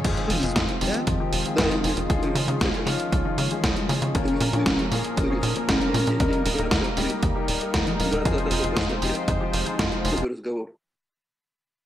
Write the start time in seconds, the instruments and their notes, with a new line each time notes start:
0.04 analog synth bass F2, analog synth pad D#3 G#3 C4 F4, grand piano F3 C4 D#4 G#4, kick, closed hi-hat, crash
0.17 closed hi-hat
0.30 analog synth bass F1, open hi-hat
0.43 analog synth bass F1, grand piano F3 C4 D#4 G#4, closed hi-hat
0.56 analog synth bass F2, kick, snare, closed hi-hat
0.69 closed hi-hat
0.81 analog synth bass F1, grand piano F3 C4 D#4 G4, open hi-hat
0.94 closed hi-hat
1.07 analog synth bass F2, kick, closed hi-hat
1.20 grand piano F3 C4 D#4 G4
1.33 analog synth bass F1, open hi-hat
1.46 grand piano F3 C4 D#4 G#4, closed hi-hat
1.58 analog synth bass F2, kick, snare, closed hi-hat
1.71 closed hi-hat
1.84 analog synth bass F1, grand piano F3 C4 D#4 G#4, open hi-hat
1.97 analog synth bass F1, closed hi-hat
2.10 analog synth bass C#2, grand piano F3 C#4 D#4 G#4, analog synth pad C#4, kick, closed hi-hat
2.23 closed hi-hat
2.35 analog synth bass C#3, open hi-hat
2.48 analog synth bass C#3, grand piano F3 C#4 D#4 G#4, closed hi-hat
2.61 analog synth bass C#2, kick, snare, closed hi-hat
2.74 closed hi-hat
2.86 analog synth bass C#3, grand piano F3 C#4 D#4 F4, open hi-hat
3.00 closed hi-hat
3.12 analog synth bass C#2, kick, closed hi-hat
3.25 grand piano F3 C#4 D#4 F4
3.38 analog synth bass C#3, open hi-hat
3.51 grand piano F3 C#4 D#4 G#4, closed hi-hat
3.64 analog synth bass C#2, kick, snare, closed hi-hat
3.76 closed hi-hat
3.89 grand piano A#2 F3 C#4 D#4 G#4, analog synth bass C#3, open hi-hat
4.02 analog synth bass C#3, closed hi-hat
4.15 analog synth bass A#1, grand piano A#2 F3 A#3 C#4 A#4, analog synth pad F3 A#3 A#4, kick, closed hi-hat
4.28 closed hi-hat
4.41 analog synth bass A#2, open hi-hat
4.53 analog synth bass A#2, grand piano A#2 F3 A#3 C#4 A#4, closed hi-hat
4.66 analog synth bass A#1, kick, snare, closed hi-hat
4.79 closed hi-hat
4.92 analog synth bass A#2, grand piano A#2 F3 A#3 C#4 G#4, open hi-hat
5.04 closed hi-hat
5.17 analog synth bass A#1, kick, closed hi-hat
5.30 grand piano A#2 F3 A#3 C#4 G#4
5.43 analog synth bass A#2, open hi-hat
5.56 grand piano A#2 F3 A#3 C#4 A#4, closed hi-hat
5.69 analog synth bass A#1, kick, snare, closed hi-hat
5.81 closed hi-hat
5.94 analog synth bass A#2, grand piano F3 A#3 C#4 A#4, open hi-hat
6.07 analog synth bass A#2, closed hi-hat
6.20 analog synth bass D#2, analog synth pad G3 A#3 D#4, grand piano G3 A#3 D#4 A#4, kick, closed hi-hat
6.33 closed hi-hat
6.46 analog synth bass D#1, open hi-hat
6.58 analog synth bass D#1, grand piano G3 A#3 D#4 A#4, closed hi-hat
6.71 analog synth bass D#2, kick, snare, closed hi-hat
6.84 closed hi-hat
6.97 analog synth bass D#1, grand piano G3 A#3 D#4 G4, open hi-hat
7.10 closed hi-hat
7.23 analog synth bass D#2, kick, closed hi-hat
7.36 grand piano G3 A#3 D#4 G4
7.48 analog synth bass D#1, open hi-hat
7.61 grand piano G3 A#3 D#4 A#4, closed hi-hat
7.74 analog synth bass D#2, kick, snare, closed hi-hat
7.87 closed hi-hat
7.99 analog synth bass D#1, grand piano G3 A#3 D#4 A#4, open hi-hat
8.12 analog synth bass D#1, closed hi-hat
8.25 analog synth bass F2, grand piano F3 C4 D#4 G#4, analog synth pad G#3 F4 C5, kick, closed hi-hat
8.38 closed hi-hat
8.51 analog synth bass F1, open hi-hat
8.64 analog synth bass F1, grand piano F3 C4 D#4 G#4, closed hi-hat
8.77 analog synth bass F2, kick, snare, closed hi-hat
8.89 closed hi-hat
9.02 analog synth bass F1, grand piano F3 C4 D#4 G4, open hi-hat
9.15 closed hi-hat
9.28 analog synth bass F2, kick, closed hi-hat
9.41 grand piano F3 C4 D#4 G4
9.53 analog synth bass F1, open hi-hat
9.66 grand piano F3 C4 D#4 G#4, closed hi-hat
9.79 analog synth bass F2, kick, snare, closed hi-hat
9.92 closed hi-hat
10.05 analog synth bass F1, grand piano F3 C4 D#4 G#4, open hi-hat
10.17 analog synth bass F1, closed hi-hat